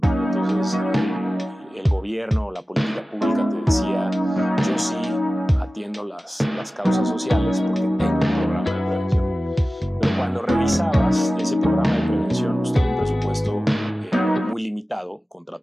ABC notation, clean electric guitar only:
X:1
M:4/4
L:1/8
Q:"Swing 16ths" 1/4=66
K:F#mix
V:1 name="Clean electric guitar"
z8 | z8 | [CDA] z2 [EFB]3 z2 | [CDA] z3 [B,FG]2 z2 |]